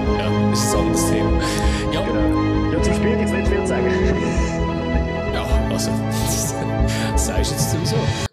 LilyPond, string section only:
\new Staff \with { instrumentName = "String section" } { \time 12/8 \key gis \phrygian \tempo 4. = 87 << { gis''1. | e''1.~ | e''1. | } \\ { <gis gis' bis'>1. | <gis gis' b'>1. | <a g' a'>1. | } >> }